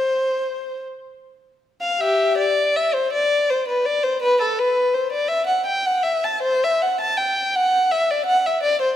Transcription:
0.00 0.83 C5 medium
1.81 1.99 F5 medium
2.00 2.35 G4 medium
2.00 2.38 E5 medium
2.37 2.74 D5 medium
2.76 2.94 E5 medium
2.94 3.12 C5 medium
3.13 3.48 D5 medium
3.50 3.68 C5 medium
3.68 3.85 B4 medium
3.85 4.03 D5 medium
4.03 4.21 C5 medium
4.22 4.39 B4 loud
4.41 4.58 A4 medium
4.59 4.94 B4 medium
4.94 5.12 C5 medium
5.12 5.29 D5 medium
5.28 5.47 E5 medium
5.47 5.65 F#5 medium
5.66 5.85 G5 medium
5.86 6.05 F#5 medium
6.03 6.23 E5 medium
6.24 6.44 A5 medium
6.42 6.62 C5 medium
6.64 6.82 E5 medium
6.82 7.00 F#5 medium
7.01 7.18 A5 medium
7.17 7.54 G5 medium
7.55 7.91 F#5 medium
7.92 8.09 E5 medium
8.11 8.28 D5 medium
8.26 8.44 F#5 medium
8.46 8.63 E5 medium
8.63 8.80 D5 medium
8.81 8.95 C5 medium

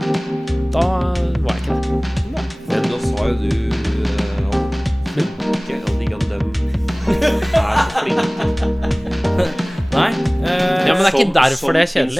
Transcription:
0.00 1.63 D#3 medium
0.00 1.64 A#3 medium
0.00 1.64 C4 medium
0.00 1.65 G4 medium
0.00 snare soft
0.14 snare loud
0.14 closed hi-hat medium
0.47 1.13 C2 medium
0.47 closed hi-hat medium
0.81 kick loud
0.81 closed hi-hat medium
1.01 kick medium
1.15 2.48 C2 loud
1.15 closed hi-hat medium
1.35 kick medium
1.49 snare loud
1.49 closed hi-hat medium
1.69 1.98 D#3 medium
1.69 1.98 A#3 medium
1.69 1.99 C4 medium
1.69 1.99 G4 medium
1.83 closed hi-hat medium
2.03 snare soft
2.17 kick loud
2.17 closed hi-hat medium
2.37 snare soft
2.50 closed hi-hat medium
2.68 4.48 D#3 medium
2.68 4.49 A#3 medium
2.68 4.49 C4 medium
2.68 4.50 G4 medium
2.68 snare soft
2.84 snare loud
2.84 closed hi-hat medium
3.03 kick medium
3.17 3.83 C2 medium
3.17 closed hi-hat medium
3.51 kick loud
3.51 closed hi-hat medium
3.71 snare soft
3.84 4.50 C2 medium
3.84 snare soft
3.84 closed hi-hat medium
4.05 snare soft
4.18 snare loud
4.18 closed hi-hat medium
4.38 kick medium
4.52 4.83 C2 medium
4.52 4.73 D#3 medium
4.52 4.74 A#3 medium
4.52 4.74 C4 medium
4.52 4.74 G4 medium
4.52 snare soft
4.52 closed hi-hat medium
4.72 snare medium
4.86 5.03 C2 medium
4.86 kick loud
4.86 closed hi-hat medium
5.06 snare soft
5.20 snare medium
5.20 closed hi-hat medium
5.38 7.03 G3 medium
5.38 7.03 A#3 medium
5.38 7.03 D#4 medium
5.38 7.04 A#4 medium
5.38 snare soft
5.53 snare loud
5.53 closed hi-hat medium
5.87 6.52 C2 medium
5.87 kick loud
5.87 closed hi-hat medium
6.07 kick medium
6.21 kick loud
6.21 closed hi-hat medium
6.40 kick medium
6.55 7.87 C2 loud
6.55 closed hi-hat medium
6.74 kick medium
6.88 snare loud
6.88 closed hi-hat medium
7.07 7.37 G3 medium
7.07 7.37 A#3 medium
7.07 7.38 D#4 medium
7.07 7.38 A#4 medium
7.22 closed hi-hat medium
7.42 snare soft
7.56 kick loud
7.56 closed hi-hat medium
7.76 snare soft
7.90 closed hi-hat medium
8.08 9.21 G3 medium
8.08 9.21 A#3 medium
8.08 9.22 D#4 medium
8.08 9.22 A#4 medium
8.08 snare soft
8.23 snare loud
8.23 closed hi-hat medium
8.43 kick medium
8.57 9.22 C2 medium
8.57 closed hi-hat medium
8.91 kick loud
8.91 closed hi-hat medium
9.11 snare soft
9.24 9.42 F2 loud
9.24 9.45 G3 medium
9.24 9.46 A#3 medium
9.24 9.46 D#4 medium
9.24 9.46 A#4 loud
9.24 snare soft
9.24 closed hi-hat medium
9.45 snare soft
9.58 snare loud
9.58 closed hi-hat medium
9.78 kick medium
9.91 10.73 D#3 medium
9.91 10.74 A#3 medium
9.91 10.74 C4 medium
9.91 10.75 G4 medium
9.91 snare soft
9.91 closed hi-hat medium
10.12 snare medium
10.26 10.43 C2 loud
10.26 kick loud
10.26 closed hi-hat medium
10.46 snare soft
10.59 snare medium
10.59 closed hi-hat medium
10.77 10.92 D#3 medium
10.77 10.92 A#3 medium
10.77 10.92 C4 medium
10.77 10.92 G4 medium
10.77 snare soft

